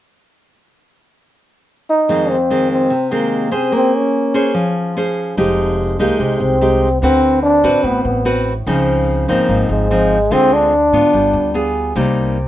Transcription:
1.90 2.32 D#4 medium
2.09 2.89 F2 medium
2.09 2.35 D#3 soft
2.09 2.35 G#3 soft
2.09 2.36 C4 soft
2.30 2.71 C4 medium
2.50 2.91 D#3 soft
2.50 2.91 G#3 soft
2.50 2.91 C4 medium
2.72 3.15 C4 medium
2.90 3.71 C3 medium
3.11 3.49 D#3 soft
3.11 3.49 G#3 medium
3.11 3.56 A#3 medium
3.11 3.49 C4 medium
3.51 3.74 C4 medium
3.51 4.31 C#4 medium
3.51 4.31 G#4 medium
3.51 4.31 C5 medium
3.72 4.53 A#3 medium
3.72 3.97 C4 medium
3.96 4.77 C#4 medium
4.34 4.93 C#4 medium
4.34 4.93 G#4 medium
4.34 4.93 C5 medium
4.54 5.35 F3 medium
4.97 5.34 C#4 medium
4.97 5.35 G#4 medium
4.97 5.35 C5 soft
5.37 5.95 F1 medium
5.37 6.18 F3 soft
5.37 5.96 G#3 soft
5.37 5.96 D#4 soft
5.37 5.96 G4 medium
5.99 6.09 C2 medium
5.99 6.58 G#3 medium
5.99 6.22 A#3 medium
5.99 6.58 D#4 medium
5.99 6.58 G4 medium
6.19 6.39 C2 medium
6.19 7.00 C3 soft
6.19 6.43 G#3 medium
6.40 6.98 C2 medium
6.40 7.01 C4 medium
6.61 6.88 G#3 soft
6.61 6.88 D#4 soft
6.61 6.88 G4 soft
7.01 7.60 D2 medium
7.01 7.83 D3 soft
7.01 7.40 C4 medium
7.01 7.61 C4 medium
7.01 7.61 F#4 medium
7.01 7.61 B4 medium
7.43 7.86 D4 medium
7.64 7.73 A1 medium
7.64 8.22 C4 medium
7.64 8.22 F#4 medium
7.64 8.23 B4 medium
7.84 8.03 A1 medium
7.84 8.65 A2 soft
7.84 8.05 B3 medium
8.05 8.63 A1 medium
8.05 8.43 B3 medium
8.25 8.52 C4 soft
8.25 8.52 F#4 medium
8.25 8.52 B4 medium
8.66 9.24 C#2 medium
8.66 9.47 C#3 medium
8.66 9.25 F3 medium
8.66 9.25 C4 medium
8.66 9.25 D#4 medium
9.28 9.38 G#1 medium
9.28 9.87 F3 soft
9.28 9.67 A#3 medium
9.28 9.87 C4 medium
9.28 9.87 D#4 medium
9.49 9.68 G#1 medium
9.49 10.29 G#2 soft
9.69 10.27 G#1 medium
9.69 10.34 G#3 medium
9.91 10.17 F3 medium
9.91 10.17 C4 soft
9.91 10.17 D#4 medium
10.30 10.89 D2 medium
10.30 11.11 D3 medium
10.30 10.72 G#3 medium
10.30 10.72 C4 soft
10.30 10.55 C4 loud
10.30 10.72 F4 medium
10.54 11.76 D4 medium
10.92 11.02 G#2 medium
10.92 11.51 B3 medium
10.92 11.52 F4 medium
11.13 11.33 G1 medium
11.13 11.94 G3 soft
11.33 11.91 D2 medium
11.54 11.92 B3 soft
11.54 11.92 F4 soft
11.54 11.93 G#4 medium
11.95 12.47 C2 medium
11.95 12.47 C3 medium
11.95 12.37 G3 medium
11.95 12.37 A#3 soft
11.95 12.37 D#4 medium

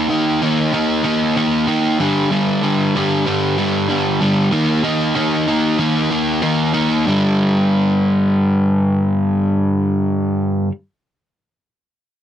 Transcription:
0.09 0.40 D#3 medium
0.09 0.41 A#3 medium
0.09 0.41 D#4 medium
0.41 0.71 D#3 medium
0.41 0.74 A#3 medium
0.41 0.73 D#4 medium
0.73 1.03 D#3 loud
0.73 1.04 A#3 loud
0.73 1.04 D#4 loud
1.04 1.35 D#3 medium
1.04 1.36 A#3 medium
1.04 1.36 D#4 loud
1.36 1.66 D#3 medium
1.36 1.67 A#3 medium
1.36 1.67 D#4 loud
1.67 1.97 D#3 medium
1.67 2.00 A#3 medium
1.67 1.98 D#4 loud
1.99 2.30 G2 loud
1.99 2.30 D3 loud
1.99 2.32 G3 loud
2.31 2.62 G2 medium
2.31 2.62 D3 loud
2.31 2.63 G3 medium
2.63 2.94 G2 medium
2.63 2.95 D3 medium
2.63 2.96 G3 medium
2.95 3.25 G2 medium
2.95 3.25 D3 loud
2.95 3.26 G3 medium
3.26 3.56 G2 loud
3.26 3.57 D3 loud
3.26 3.58 G3 loud
3.58 3.87 G2 loud
3.58 3.88 D3 medium
3.58 3.89 G3 loud
3.89 4.19 G2 medium
3.89 4.20 D3 medium
3.89 4.21 G3 medium
4.20 4.51 G2 medium
4.20 4.51 D3 medium
4.20 4.52 G3 loud
4.51 4.83 D#3 loud
4.51 4.83 A#3 loud
4.51 4.83 D#4 loud
4.84 5.14 D#3 medium
4.84 5.15 A#3 medium
4.84 5.15 D#4 loud
5.15 5.46 D#3 medium
5.15 5.47 A#3 medium
5.15 5.47 D#4 medium
5.47 5.77 D#3 medium
5.47 5.78 A#3 medium
5.47 5.79 D#4 loud
5.78 6.09 D#3 loud
5.78 6.09 A#3 loud
5.78 6.10 D#4 loud
6.10 6.41 D#3 medium
6.10 6.41 A#3 medium
6.10 6.41 D#4 medium
6.42 6.72 D#3 medium
6.42 6.72 A#3 loud
6.42 6.73 D#4 loud
6.73 7.04 D#3 medium
6.73 7.05 A#3 medium
6.73 7.05 D#4 loud
7.05 10.68 G2 medium
7.05 10.70 D3 medium
7.05 10.71 G3 medium

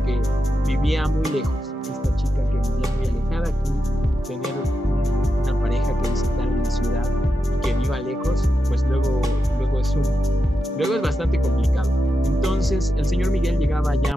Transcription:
0.00 0.86 G1 medium
0.00 14.12 G3 medium
0.00 4.60 C4 medium
0.00 2.04 E4 medium
0.00 2.04 A#4 medium
0.00 2.04 D5 medium
0.24 cabasa medium
0.45 cabasa medium
0.65 cabasa soft
0.84 1.02 A#1 medium
0.84 kick loud
1.04 1.22 G1 medium
1.04 cabasa soft
1.25 cross-stick medium
1.25 cabasa medium
1.44 kick loud
1.44 cabasa soft
1.84 cabasa medium
2.03 2.66 G1 loud
2.03 14.12 D4 medium
2.03 14.12 D5 medium
2.03 kick loud
2.03 cabasa medium
2.25 cabasa soft
2.54 9.71 D4 medium
2.64 4.21 D1 medium
2.64 cabasa medium
2.84 cross-stick medium
2.84 cabasa medium
2.95 14.12 D5 medium
2.99 8.44 F4 loud
3.04 kick medium
3.04 cabasa soft
3.45 cabasa medium
3.65 cabasa medium
3.84 14.12 A#4 medium
3.84 cabasa soft
4.04 kick loud
4.25 cabasa soft
4.44 cross-stick medium
4.44 cabasa medium
4.64 kick loud
4.64 cabasa soft
4.84 5.86 G1 medium
5.05 cabasa medium
5.24 kick loud
5.24 cabasa medium
5.44 cabasa soft
5.84 7.20 D1 loud
5.84 cabasa soft
6.04 cross-stick medium
6.04 cabasa medium
6.24 kick medium
6.24 cabasa soft
6.65 cabasa medium
6.83 cabasa medium
7.04 cabasa soft
7.24 7.59 F1 medium
7.24 kick loud
7.44 cabasa medium
7.63 7.82 G1 medium
7.63 cross-stick medium
7.63 cabasa medium
7.84 kick medium
7.84 cabasa medium
8.24 8.42 G1 loud
8.24 cabasa medium
8.43 9.06 C2 loud
8.43 kick loud
8.43 cabasa medium
8.65 cabasa medium
9.03 10.60 G1 loud
9.03 14.12 C4 medium
9.03 cabasa soft
9.23 cross-stick medium
9.23 cabasa medium
9.44 kick medium
9.44 cabasa soft
9.83 14.12 E4 medium
9.83 cabasa medium
10.04 cabasa medium
10.24 cabasa soft
10.44 kick loud
10.65 cabasa medium
10.84 cross-stick medium
10.84 cabasa medium
11.04 kick loud
11.04 cabasa soft
11.24 12.25 C2 medium
11.44 cabasa medium
11.64 kick loud
11.64 cabasa medium
11.84 cabasa soft
12.24 13.66 G1 medium
12.24 cabasa medium
12.44 cross-stick medium
12.44 cabasa medium
12.64 kick medium
12.64 cabasa soft
13.04 cabasa medium
13.24 cabasa medium
13.44 cabasa medium
13.64 14.12 A#1 medium
13.64 kick loud
13.84 cabasa medium
14.05 cross-stick medium
14.05 cabasa medium

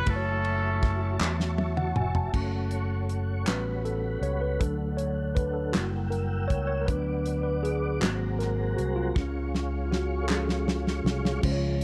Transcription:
0.00 2.29 C#6 medium
0.06 1.16 F#1 loud
0.06 2.29 A3 medium
0.06 1.17 C#4 medium
0.06 2.30 E4 medium
0.06 1.17 E4 medium
0.06 2.32 F#4 medium
0.06 2.31 F#4 medium
0.06 1.21 A4 loud
0.06 2.32 E5 medium
0.06 2.32 A5 medium
0.06 kick loud
0.06 ride medium
0.10 0.15 B4 medium
0.16 2.35 C#5 medium
0.44 ride soft
0.83 kick medium
0.83 snare soft
0.83 ride soft
1.20 1.92 E2 medium
1.20 snare medium
1.20 clap medium
1.40 snare medium
1.58 1.76 E5 medium
1.58 high tom medium
1.77 1.95 F#5 medium
1.77 mid tom medium
1.96 2.31 F1 medium
1.96 2.14 G#5 medium
1.96 mid tom medium
2.15 2.51 A5 medium
2.15 floor tom medium
2.33 3.43 F#1 medium
2.33 3.43 A3 soft
2.33 3.44 C#4 soft
2.33 3.44 F#4 soft
2.33 3.46 A4 medium
2.33 4.59 C#5 soft
2.33 9.12 F#5 soft
2.33 3.46 C#6 medium
2.33 kick loud
2.33 crash medium
2.71 closed hi-hat medium
3.09 closed hi-hat soft
3.47 4.19 A1 medium
3.47 3.98 G3 soft
3.47 4.60 G3 medium
3.47 3.98 B3 soft
3.47 3.98 C#4 soft
3.47 3.98 F#4 soft
3.47 3.87 B4 medium
3.47 4.60 B5 medium
3.47 snare loud
3.47 clap medium
3.47 closed hi-hat medium
3.85 4.24 A4 medium
3.85 closed hi-hat soft
4.21 4.57 C#2 medium
4.21 4.43 C#5 medium
4.21 closed hi-hat soft
4.41 4.50 B4 medium
4.60 5.76 D2 medium
4.60 5.70 F#3 medium
4.60 5.71 A3 soft
4.60 5.74 D4 soft
4.60 5.71 D4 medium
4.60 5.00 A4 medium
4.60 5.73 A4 medium
4.60 kick medium
4.60 closed hi-hat medium
4.97 5.37 C#5 medium
4.97 closed hi-hat medium
5.35 5.56 B4 medium
5.35 kick medium
5.35 closed hi-hat medium
5.53 5.72 A4 medium
5.72 6.46 F#1 medium
5.72 6.84 G3 soft
5.72 6.84 A#3 soft
5.72 6.85 E4 medium
5.72 5.90 F#4 medium
5.72 6.87 A#4 medium
5.72 6.87 G5 medium
5.72 6.87 E6 medium
5.72 snare loud
5.72 clap medium
5.72 closed hi-hat medium
6.10 6.51 A#4 medium
6.10 closed hi-hat soft
6.48 6.85 C#2 medium
6.48 6.66 C#5 medium
6.48 kick medium
6.48 closed hi-hat soft
6.67 6.81 C#5 medium
6.81 6.89 A#4 medium
6.86 7.98 D2 loud
6.86 7.38 F#3 medium
6.86 7.39 B3 soft
6.86 7.39 D4 medium
6.86 7.42 B4 medium
6.86 8.01 B4 medium
6.86 8.01 D5 medium
6.86 8.01 D6 medium
6.86 kick loud
6.86 closed hi-hat medium
7.26 closed hi-hat medium
7.43 7.62 B4 medium
7.63 8.03 G#4 medium
7.63 closed hi-hat medium
8.00 8.74 G#1 loud
8.00 9.12 F#3 soft
8.00 9.12 A#3 soft
8.00 9.12 C4 medium
8.00 8.40 F#4 medium
8.00 9.14 G#4 medium
8.00 9.15 C5 medium
8.00 9.15 A#5 medium
8.00 snare loud
8.00 clap medium
8.00 closed hi-hat medium
8.39 8.56 A#4 medium
8.39 snare soft
8.39 closed hi-hat soft
8.77 9.13 C2 medium
8.77 8.95 F#4 medium
8.77 closed hi-hat soft
8.96 9.84 F4 medium
9.15 11.02 C#2 loud
9.15 10.26 C#3 medium
9.15 10.26 G#3 soft
9.15 10.27 C#4 medium
9.15 11.41 G#4 medium
9.15 11.41 C#5 medium
9.15 11.41 F5 medium
9.15 11.41 C#6 medium
9.15 kick loud
9.15 snare soft
9.55 snare medium
9.85 9.92 F4 medium
9.92 10.24 F#4 medium
9.92 snare medium
10.23 10.30 A4 medium
10.29 10.64 F3 soft
10.29 10.64 G#3 soft
10.29 10.64 C#4 medium
10.29 10.69 G#4 medium
10.29 snare medium
10.29 clap medium
10.49 snare medium
10.67 11.03 F4 medium
10.67 snare medium
10.87 snare medium
11.04 11.40 C2 medium
11.04 snare loud
11.25 snare medium
11.42 11.84 C#2 medium
11.42 11.84 C#3 medium
11.42 11.84 F3 medium
11.42 11.84 G#3 medium
11.42 11.84 G#3 soft
11.42 11.84 C#4 medium
11.42 11.84 F4 medium
11.42 11.51 C5 medium
11.42 kick loud
11.42 crash medium
11.52 11.84 C#5 medium

